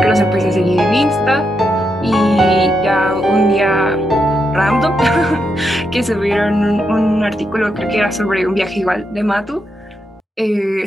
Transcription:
0.00 0.36 G#1 medium
0.00 0.36 G#2 medium
0.00 0.74 F#4 medium
0.00 0.73 C#5 medium
0.00 0.77 F#5 loud
0.39 1.15 G#3 soft
0.39 1.15 B3 soft
0.39 1.15 D#4 medium
0.78 1.55 G#4 medium
0.78 1.55 D#5 medium
0.78 1.59 G#5 loud
1.20 1.55 G#3 soft
1.20 1.55 B3 soft
1.20 1.56 D#4 soft
1.59 1.98 F#2 medium
1.59 2.09 A4 medium
1.59 2.09 E5 medium
1.59 2.12 A5 loud
2.01 2.36 C#3 soft
2.01 2.36 A3 soft
2.01 2.36 C#4 soft
2.01 2.36 E4 medium
2.12 2.38 C#5 medium
2.12 2.38 G#5 medium
2.12 2.39 C#6 loud
2.38 2.79 E1 medium
2.38 2.79 E2 medium
2.38 3.20 F#4 medium
2.38 3.20 C#5 medium
2.38 3.23 F#5 loud
2.82 3.64 E3 soft
2.82 3.64 B3 medium
2.82 3.64 D4 soft
2.82 3.64 E4 medium
3.23 4.08 G4 medium
3.23 4.08 D5 medium
3.23 4.11 G5 medium
3.67 4.07 E3 soft
3.67 4.08 B3 soft
3.67 4.08 D4 soft
3.67 4.08 E4 soft
4.10 4.54 D2 medium
4.10 4.66 A4 medium
4.10 4.65 E5 medium
4.10 4.69 A5 loud
4.57 4.95 A3 soft
4.57 4.95 C4 soft
4.57 4.95 D4 soft
4.57 4.95 F4 soft
4.70 4.97 C5 medium
4.70 4.97 G5 medium
4.70 4.98 C6 medium
4.98 5.39 F1 medium
4.98 5.40 F2 medium
4.98 6.28 A#4 medium
4.98 6.28 F5 medium
4.98 6.32 A#5 loud
5.42 6.28 G#3 soft
5.42 6.28 C4 soft
5.42 6.29 D#4 soft
6.31 7.25 G#3 soft
6.31 7.26 C4 soft
6.31 6.78 D#4 soft
6.31 6.77 G#4 medium
6.31 6.77 D#5 medium
6.31 6.80 G#5 medium
6.79 7.28 D#4 medium
6.79 7.76 A#4 medium
6.79 7.79 D#5 medium
7.29 7.74 G#3 soft
7.29 7.76 C4 soft
7.29 7.76 D#4 soft
7.74 10.20 A#2 soft
7.74 10.20 G#3 soft
7.74 10.20 A#3 soft
7.74 10.20 C4 soft
7.78 10.20 A#1 soft
7.78 10.20 D#4 soft
7.78 9.76 F4 medium
7.78 9.76 C5 medium
7.78 9.80 F5 medium

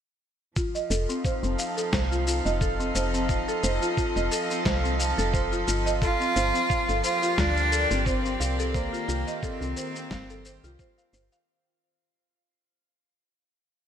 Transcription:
0.56 8.75 F3 medium
0.56 11.49 F4 medium
0.56 0.73 F4 medium
0.56 11.48 F5 medium
0.56 kick medium
0.56 shaker soft
0.75 0.89 D#5 medium
0.75 shaker soft
0.90 1.06 F1 loud
0.90 1.07 A4 medium
0.90 shaker medium
1.05 7.12 C4 medium
1.05 1.23 C4 medium
1.05 6.02 D#4 medium
1.10 shaker soft
1.25 1.42 C5 medium
1.25 kick medium
1.25 shaker soft
1.43 1.56 F1 medium
1.43 1.52 C4 medium
1.43 7.12 A4 medium
1.43 shaker soft
1.59 1.76 F5 medium
1.59 shaker medium
1.77 1.92 A4 medium
1.77 shaker soft
1.93 2.41 C2 medium
1.93 2.09 C5 medium
1.93 kick medium
1.93 snare medium
1.93 shaker soft
2.12 2.20 F4 medium
2.12 shaker soft
2.27 2.44 F4 medium
2.27 shaker medium
2.45 2.91 F1 medium
2.45 2.59 D#5 medium
2.45 shaker soft
2.61 2.78 A4 medium
2.61 kick loud
2.61 shaker soft
2.75 6.02 D#5 medium
2.80 2.94 C4 medium
2.80 shaker soft
2.95 3.43 F1 medium
2.95 3.13 C5 medium
2.95 shaker medium
3.14 3.23 C4 medium
3.14 shaker soft
3.29 3.46 F5 medium
3.29 kick medium
3.29 shaker soft
3.48 3.63 A4 medium
3.48 shaker soft
3.63 3.79 F1 loud
3.63 3.80 C5 medium
3.63 shaker medium
3.82 3.91 F4 medium
3.82 shaker soft
3.97 4.14 F4 medium
3.97 kick loud
3.97 shaker soft
4.16 4.29 F1 medium
4.16 4.30 D#5 medium
4.16 shaker soft
4.32 4.48 A4 medium
4.32 shaker medium
4.50 4.64 C4 medium
4.50 shaker soft
4.65 5.14 C2 medium
4.65 4.83 C5 medium
4.65 kick loud
4.65 snare medium
4.65 shaker soft
4.84 4.93 C4 medium
4.84 shaker soft
4.99 5.16 F5 medium
4.99 shaker medium
5.18 5.64 F1 loud
5.18 5.33 A4 medium
5.18 shaker soft
5.33 5.50 C5 medium
5.33 kick loud
5.33 shaker soft
5.52 5.61 F4 medium
5.52 shaker soft
5.67 6.16 G1 medium
5.67 5.84 F4 medium
5.67 shaker medium
5.86 6.00 D#5 medium
5.86 shaker soft
6.02 7.00 F4 loud
6.02 6.19 A4 medium
6.02 kick loud
6.02 shaker soft
6.20 6.34 C4 medium
6.20 shaker soft
6.36 6.52 G1 loud
6.36 6.54 C5 medium
6.36 shaker medium
6.54 6.63 C4 medium
6.54 shaker soft
6.63 11.48 A#3 medium
6.70 6.87 F5 medium
6.70 kick loud
6.70 shaker soft
6.88 7.02 G1 medium
6.88 7.03 A4 medium
6.88 shaker soft
7.04 7.40 F4 loud
7.04 7.21 C5 medium
7.04 shaker medium
7.14 11.47 G4 medium
7.23 7.32 F4 medium
7.23 9.85 D5 medium
7.23 shaker soft
7.38 7.86 D2 medium
7.38 8.08 D4 loud
7.38 7.55 F4 medium
7.38 kick medium
7.38 snare medium
7.38 shaker soft
7.56 7.71 D5 medium
7.56 shaker soft
7.72 7.89 A4 medium
7.72 shaker medium
7.91 8.37 G1 loud
7.91 8.05 C4 medium
7.91 shaker soft
8.06 8.76 C4 loud
8.06 8.24 C5 medium
8.06 kick loud
8.06 shaker soft
8.25 8.34 C4 medium
8.25 shaker soft
8.40 8.89 C2 medium
8.40 8.57 F5 medium
8.40 shaker medium
8.59 8.74 A4 medium
8.59 shaker soft
8.74 11.47 D#3 medium
8.74 9.44 A#3 loud
8.74 8.91 C5 medium
8.74 kick loud
8.74 shaker soft
8.93 9.02 F4 medium
8.93 shaker soft
9.08 9.24 C2 medium
9.08 9.25 F4 medium
9.08 shaker medium
9.27 9.41 D#5 medium
9.27 shaker soft
9.43 11.13 C4 loud
9.43 9.60 A4 medium
9.43 kick loud
9.43 shaker soft
9.61 9.74 C2 medium
9.61 9.75 C4 medium
9.61 shaker soft
9.66 11.47 C5 medium
9.77 9.95 C5 medium
9.77 shaker medium
9.95 10.04 C4 medium
9.95 shaker soft
10.11 10.59 G1 medium
10.11 10.28 F5 medium
10.11 kick loud
10.11 snare medium
10.11 shaker soft
10.30 10.45 A4 medium
10.30 shaker soft
10.45 10.62 C5 medium
10.45 shaker medium
10.64 10.77 C2 medium
10.64 10.78 F4 medium
10.64 shaker soft
10.79 10.96 C5 medium
10.79 kick loud
10.79 shaker soft
10.98 11.13 F5 medium
10.98 shaker soft
11.13 11.29 G1 medium
11.13 11.30 C5 medium
11.13 shaker medium
11.32 11.47 F5 loud
11.32 shaker soft

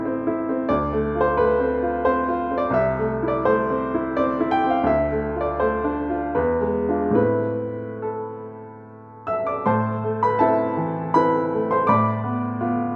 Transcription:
0.00 0.66 A1 soft
0.00 0.71 A3 soft
0.00 0.05 C4 soft
0.00 0.27 E4 soft
0.00 0.37 C5 medium
0.05 0.39 C4 soft
0.27 0.61 E4 soft
0.49 0.70 C4 soft
0.69 2.70 D2 soft
0.69 1.19 D5 medium
0.93 1.28 A3 soft
1.15 1.51 F4 soft
1.21 1.37 C5 medium
1.37 1.74 A3 soft
1.37 2.06 B4 medium
1.60 1.96 C4 soft
1.82 2.19 F4 soft
2.05 2.42 C4 soft
2.05 2.56 C5 medium
2.29 2.65 F4 soft
2.51 2.74 C4 soft
2.58 2.75 D5 medium
2.71 4.82 C2 soft
2.71 3.27 E5 medium
2.98 3.36 A3 soft
3.23 3.60 E4 soft
3.28 3.46 D5 medium
3.45 3.84 A3 soft
3.45 4.17 C5 medium
3.70 4.08 C4 soft
3.94 4.32 E4 soft
4.17 4.55 C4 soft
4.17 4.52 D5 medium
4.40 4.78 E4 soft
4.51 4.69 G5 medium
4.64 4.88 C4 soft
4.70 4.88 F5 soft
4.83 6.29 D2 soft
4.83 5.41 E5 medium
5.11 5.50 A3 soft
5.36 5.75 F4 soft
5.41 5.59 D5 soft
5.60 6.00 A3 soft
5.60 6.35 C5 medium
5.84 6.25 D4 soft
6.10 6.35 F4 soft
6.35 7.14 E2 soft
6.35 7.14 B4 soft
6.61 7.05 G#3 soft
6.89 7.14 D4 soft
6.89 7.14 F4 soft
7.11 9.60 A2 soft
7.11 9.61 A3 soft
7.11 9.62 C4 soft
7.11 9.62 E4 soft
7.15 8.02 B4 soft
8.02 8.86 A4 soft
9.27 9.47 E5 soft
9.27 9.48 E6 soft
9.47 9.66 D5 soft
9.47 9.67 D6 soft
9.66 11.85 A2 soft
9.66 10.19 C5 soft
9.66 10.19 A5 soft
9.66 10.23 C6 soft
10.04 10.64 A3 soft
10.23 10.41 B4 soft
10.23 10.42 B5 medium
10.39 10.75 C4 soft
10.39 10.75 E4 soft
10.39 11.12 A4 soft
10.39 11.11 E5 soft
10.39 11.15 A5 medium
10.77 11.37 E3 soft
11.14 11.49 C4 soft
11.14 11.49 E4 soft
11.14 11.67 B4 soft
11.14 11.70 B5 medium
11.53 11.90 A3 soft
11.71 11.89 C5 soft
11.71 11.89 C6 medium
11.87 12.95 A2 soft
11.87 12.95 D5 soft
11.87 12.95 B5 soft
11.87 12.95 D6 medium
12.24 12.59 B3 soft
12.61 12.94 B3 soft
12.61 12.94 F4 soft

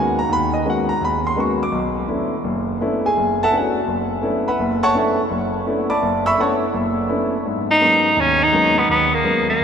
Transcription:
0.00 0.19 G#3 medium
0.00 0.19 A#3 soft
0.00 0.19 B3 medium
0.00 0.19 C#4 soft
0.00 0.19 F#4 medium
0.00 0.19 G#5 medium
0.19 0.30 A#5 medium
0.29 0.61 D#2 medium
0.29 0.61 D#3 medium
0.29 0.54 B5 loud
0.54 0.65 D#5 medium
0.65 0.90 G#3 soft
0.65 0.90 A#3 soft
0.65 0.90 B3 soft
0.65 0.90 C#4 soft
0.65 0.90 F#4 medium
0.70 0.91 F#5 medium
0.89 1.01 A#5 medium
1.01 1.32 D#2 medium
1.01 1.26 B5 medium
1.27 1.38 C6 medium
1.36 1.61 G#3 medium
1.36 1.62 A#3 soft
1.36 1.61 B3 medium
1.36 1.62 C#4 medium
1.36 1.62 F#4 medium
1.36 1.61 C#6 medium
1.63 2.07 D6 medium
1.72 2.03 B1 medium
2.08 2.33 A3 soft
2.08 2.33 B3 soft
2.08 2.33 C#4 soft
2.08 2.33 D4 soft
2.08 2.33 E4 medium
2.44 2.75 F#1 medium
2.81 3.05 A3 medium
2.81 3.05 B3 medium
2.81 3.05 C#4 medium
2.81 3.06 D4 medium
2.81 3.06 E4 medium
3.06 3.38 G#4 medium
3.06 3.38 G#5 medium
3.17 3.48 F#1 medium
3.43 3.54 A4 medium
3.43 3.54 E5 medium
3.43 3.54 F#5 medium
3.43 3.53 A5 loud
3.51 3.76 A3 medium
3.51 3.76 B3 soft
3.51 3.76 C#4 soft
3.51 3.77 D4 soft
3.51 3.77 E4 medium
3.57 3.78 F#4 medium
3.57 3.77 C#5 medium
3.57 3.78 D5 medium
3.57 3.77 F#5 medium
3.87 4.18 F#1 medium
4.22 4.47 A3 medium
4.22 4.48 B3 medium
4.22 4.48 C#4 medium
4.22 4.48 D4 medium
4.22 4.48 E4 medium
4.48 4.81 B4 medium
4.48 4.81 E5 medium
4.48 4.81 F#5 medium
4.48 4.81 B5 medium
4.59 4.90 F#1 medium
4.83 4.95 C#5 loud
4.83 4.95 F#5 medium
4.83 4.95 A5 loud
4.83 4.95 C#6 loud
4.94 5.19 A3 medium
4.94 5.19 B3 soft
4.94 5.19 C#4 soft
4.94 5.19 D4 soft
4.94 5.19 E4 medium
4.98 5.20 A4 medium
4.98 5.19 E5 medium
4.98 5.19 F#5 medium
4.98 5.19 A5 medium
5.31 5.62 F#1 medium
5.66 5.91 A3 medium
5.66 5.91 B3 medium
5.66 5.91 C#4 medium
5.66 5.91 D4 medium
5.66 5.91 E4 medium
5.90 6.23 D5 medium
5.90 6.23 A5 medium
5.90 6.23 B5 medium
5.90 6.23 D6 medium
6.02 6.33 F#1 medium
6.26 6.38 E5 loud
6.26 6.38 B5 loud
6.26 6.38 C#6 loud
6.26 6.38 E6 loud
6.37 6.62 A3 medium
6.37 6.63 B3 medium
6.37 6.62 C#4 medium
6.37 6.63 D4 soft
6.37 6.63 E4 medium
6.37 6.54 C#5 medium
6.37 6.54 F#5 medium
6.37 6.54 A5 medium
6.37 6.54 C#6 medium
6.74 7.05 F#1 medium
7.09 7.34 A3 medium
7.09 7.34 B3 medium
7.09 7.34 C#4 medium
7.09 7.34 D4 medium
7.09 7.34 E4 medium
7.45 7.76 G#2 medium
7.71 8.22 D#4 loud
7.81 8.06 F#3 soft
7.81 8.06 G#3 soft
7.81 8.06 A#3 soft
7.81 8.06 B3 soft
7.81 8.06 C#4 medium
8.17 8.48 D#2 medium
8.17 8.45 C#4 medium
8.43 8.80 D#4 loud
8.52 8.77 F#3 medium
8.52 8.77 G#3 soft
8.52 8.77 A#3 soft
8.52 8.78 B3 soft
8.52 8.78 C#4 medium
8.78 8.90 B3 medium
8.89 9.20 D#2 medium
8.89 9.16 B3 medium
9.14 9.49 A#3 medium
9.24 9.49 F#3 soft
9.24 9.49 G#3 soft
9.24 9.49 A#3 soft
9.24 9.49 B3 soft
9.24 9.49 C#4 medium
9.50 9.63 A#3 medium
9.60 9.63 D#2 medium

